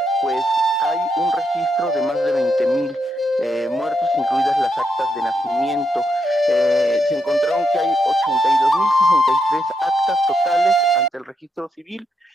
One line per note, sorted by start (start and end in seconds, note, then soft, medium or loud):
0.07 0.35 G5 medium
0.34 0.86 A5 medium
0.85 1.12 F5 medium
1.11 1.39 G5 medium
1.37 1.89 F5 medium
1.87 2.13 D5 medium
2.14 2.90 C5 medium
3.17 3.44 C5 medium
3.43 3.69 D5 medium
3.68 4.20 F5 medium
4.19 4.74 G5 medium
4.72 4.81 A5 medium
4.79 4.86 C6 medium
4.84 5.23 A5 medium
5.22 5.48 G5 medium
5.47 5.67 F5 medium
5.67 5.74 G5 soft
5.73 6.26 F5 medium
6.24 7.25 D5 medium
7.26 7.52 D5 medium
7.51 7.77 F5 medium
7.75 8.25 G5 medium
8.23 8.74 A5 medium
8.23 8.28 C6 medium
8.72 8.79 D6 medium
8.77 9.30 C6 medium
9.28 9.39 A5 medium
9.38 9.55 A5 medium
9.38 9.43 C6 medium
9.79 10.31 G5 medium
10.29 11.08 F5 loud